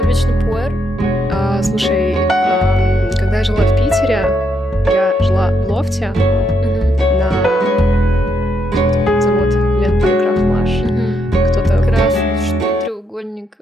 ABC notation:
X:1
M:4/4
L:1/16
Q:"Swing 16ths" 1/4=93
K:Emix
V:1 name="Grand piano"
c6 z8 f2- | f8 e2 c4 c2- | c2 z12 B2- | B8 G6 F2- |
F12 z4 |]
V:2 name="Nylon-string guitar"
[G,DFc]6 [G,DFc]4- [G,DFc] [G,DFc]2 [G,DFc]2 [A,EFc]- | [A,EFc]6 [A,EFc]8 [A,EFc]2- | [A,EFc]6 [A,EFc]4- [A,EFc] [A,EFc]2 [A,EFc]2 [G,DFc]- | [G,DFc]6 [G,DFc]8 [G,DFc]2- |
[G,DFc]6 [G,DFc]4 [G,DFc] [G,DFe]3 [A,EFc]2 |]
V:3 name="Upright bass" clef=bass
E,,,3 E,,,3 E,,,2 E,,,2 D,,3 E,, z2 | F,,,3 F,,,3 F,,,2 F,,,2 C,,3 F,,, z2 | F,,,3 F,,,3 F,,,2 F,,,2 C,,3 F,,, z2 | E,,,3 E,,,3 E,,,2 E,,,2 B,,,3 E,,, z2 |
E,,,3 E,,,3 E,,,2 E,,,2 D,,3 E,, z2 |]